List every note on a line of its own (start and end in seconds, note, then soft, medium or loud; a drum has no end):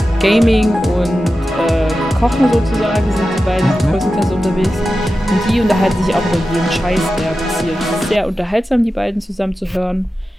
0.00 2.92 E3 medium
0.00 0.60 F#3 medium
0.00 0.60 B3 medium
0.00 2.92 B3 medium
0.00 0.18 E4 medium
0.00 0.61 E4 medium
0.00 0.62 G#4 medium
0.00 2.92 G#4 medium
0.00 0.18 B4 medium
0.00 0.18 D#5 medium
0.00 0.61 D#5 medium
0.00 1.25 D#5 medium
0.00 0.18 F#5 medium
0.00 0.18 G#5 medium
0.00 riser medium
0.21 0.32 E4 medium
0.21 0.32 B4 medium
0.21 0.32 D#5 medium
0.21 0.32 F#5 medium
0.21 0.32 C#6 medium
0.21 closed hi-hat medium
0.32 0.38 D#5 medium
0.42 0.49 D#5 medium
0.42 kick loud
0.42 closed hi-hat medium
0.53 0.72 F#5 medium
0.62 0.81 F#3 medium
0.62 0.82 B3 medium
0.62 0.82 D#4 medium
0.62 0.82 E4 medium
0.62 0.82 G#4 medium
0.62 closed hi-hat medium
0.74 0.88 G#5 medium
0.83 1.24 F#3 medium
0.83 1.24 B3 medium
0.83 1.24 D#4 medium
0.83 1.24 E4 medium
0.83 1.25 G#4 loud
0.83 kick medium
0.83 closed hi-hat medium
1.05 closed hi-hat medium
1.24 2.29 E3 medium
1.24 2.29 B3 medium
1.24 1.87 C#4 medium
1.24 2.30 C#4 medium
1.24 1.87 G#4 medium
1.24 1.87 B4 medium
1.24 4.61 C#5 medium
1.24 1.87 D#5 medium
1.24 1.87 E5 loud
1.24 kick loud
1.24 closed hi-hat medium
1.28 2.31 G#4 loud
1.47 closed hi-hat medium
1.59 1.65 B5 medium
1.69 1.76 B5 medium
1.69 kick medium
1.69 closed hi-hat medium
1.90 2.93 C#4 medium
1.90 2.93 G#4 medium
1.90 2.93 B4 medium
1.90 2.93 D#5 medium
1.90 2.93 E5 loud
1.90 closed hi-hat medium
2.01 2.15 B5 medium
2.11 kick loud
2.11 closed hi-hat medium
2.31 2.50 E3 medium
2.31 2.51 B3 medium
2.31 2.51 C#4 medium
2.31 2.51 D#4 medium
2.31 2.51 G#4 medium
2.31 closed hi-hat medium
2.43 3.00 G#5 medium
2.52 2.93 E3 medium
2.52 2.93 B3 medium
2.52 2.93 C#4 medium
2.52 2.94 G#4 loud
2.52 kick loud
2.52 closed hi-hat medium
2.74 closed hi-hat medium
2.94 4.63 E3 medium
2.94 3.98 F#3 medium
2.94 3.98 A#3 medium
2.94 4.63 A#3 medium
2.94 3.99 C#4 medium
2.94 3.99 E4 medium
2.94 3.56 F#4 medium
2.94 4.63 F#4 medium
2.94 4.00 G#4 medium
2.94 3.56 C#5 medium
2.94 3.56 E5 medium
2.94 3.56 G#5 medium
2.94 3.56 A#5 medium
2.94 kick loud
2.94 closed hi-hat medium
3.16 closed hi-hat medium
3.38 kick medium
3.38 closed hi-hat medium
3.59 3.70 F#4 medium
3.59 3.70 C#5 medium
3.59 3.70 E5 medium
3.59 3.70 G#5 medium
3.59 3.70 A#5 medium
3.59 closed hi-hat medium
3.70 3.76 D#5 medium
3.80 3.87 D#5 medium
3.80 kick loud
3.80 closed hi-hat medium
3.92 4.10 F#5 medium
4.00 4.19 F#3 medium
4.00 4.20 A#3 medium
4.00 4.20 C#4 medium
4.00 4.20 E4 medium
4.00 4.20 G#4 medium
4.00 closed hi-hat medium
4.13 4.26 G#5 medium
4.21 4.61 F#3 loud
4.21 4.62 A#3 medium
4.21 4.62 C#4 medium
4.21 4.62 E4 medium
4.21 4.63 G#4 loud
4.21 kick loud
4.21 closed hi-hat medium
4.43 closed hi-hat medium
4.63 5.67 F#3 medium
4.63 6.32 F#3 medium
4.63 5.25 G#3 medium
4.63 5.68 B3 medium
4.63 5.68 D#4 medium
4.63 8.16 G#4 medium
4.63 5.25 G#4 medium
4.63 5.69 G#4 loud
4.63 5.25 B4 medium
4.63 7.99 D#5 medium
4.63 5.25 F#5 medium
4.63 5.25 B5 loud
4.63 kick loud
4.63 closed hi-hat medium
4.86 5.00 G#5 medium
4.86 closed hi-hat medium
5.07 kick medium
5.07 closed hi-hat medium
5.28 5.68 G#3 loud
5.28 5.68 G#4 medium
5.28 5.68 B4 medium
5.28 5.68 F#5 medium
5.28 5.68 A#5 loud
5.28 5.35 B5 medium
5.28 closed hi-hat medium
5.39 5.45 B5 medium
5.49 kick loud
5.49 closed hi-hat medium
5.69 5.78 F#3 medium
5.69 6.31 G#3 loud
5.69 5.78 A#3 medium
5.69 5.79 B3 medium
5.69 5.79 D#4 medium
5.69 6.31 G#4 medium
5.69 5.79 A#4 medium
5.69 6.31 B4 medium
5.69 6.31 F#5 medium
5.69 6.31 A#5 loud
5.69 5.85 B5 medium
5.69 closed hi-hat medium
5.79 6.30 F#3 medium
5.79 6.31 B3 medium
5.79 6.32 D#4 medium
5.79 6.32 A#5 medium
5.91 kick loud
5.91 closed hi-hat medium
6.03 6.09 B5 medium
6.12 6.20 B5 medium
6.12 closed hi-hat medium
6.33 8.01 E3 medium
6.33 6.94 E4 medium
6.33 6.94 B4 medium
6.33 6.94 D#5 medium
6.33 6.94 F#5 medium
6.33 6.94 G#5 medium
6.33 kick medium
6.33 snare soft
6.33 closed hi-hat medium
6.45 6.53 G#4 medium
6.54 closed hi-hat medium
6.66 6.71 B4 medium
6.66 snare soft
6.75 6.79 D#5 medium
6.75 kick medium
6.75 closed hi-hat medium
6.97 7.08 E4 medium
6.97 7.08 B4 medium
6.97 7.08 D#5 medium
6.97 7.03 E5 medium
6.97 7.08 F#5 medium
6.97 7.08 C#6 medium
6.97 snare medium
6.97 closed hi-hat medium
7.08 7.14 D#5 medium
7.08 7.13 G#5 medium
7.18 7.79 E4 medium
7.18 7.79 B4 medium
7.18 7.79 D#5 medium
7.18 7.79 F#5 medium
7.18 7.79 G#5 medium
7.18 kick loud
7.18 snare medium
7.18 closed hi-hat medium
7.29 7.37 G#4 medium
7.39 closed hi-hat medium
7.50 7.56 B4 medium
7.60 7.64 D#5 medium
7.60 kick medium
7.60 closed hi-hat medium
7.81 7.93 E4 medium
7.81 7.93 B4 medium
7.81 7.93 D#5 medium
7.81 7.87 E5 medium
7.81 7.93 F#5 medium
7.81 7.93 C#6 medium
7.81 snare medium
7.81 open hi-hat medium
7.92 7.99 D#5 medium
7.92 7.98 G#5 medium
8.02 8.16 E4 medium
8.02 8.16 B4 medium
8.02 8.16 D#5 medium
8.02 8.16 F#5 medium
8.02 8.16 G#5 medium
8.02 kick loud
8.02 snare medium
8.02 closed hi-hat medium
8.13 8.16 G#4 medium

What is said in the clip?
Gaming und äh, Kochen sozusagen sind die beiden mhm. größtenteils unterwegs. Und die unterhalten sich auch über jeden Scheiß, der passiert. Es ist sehr unterhaltsam, die beiden zusammen zu hören.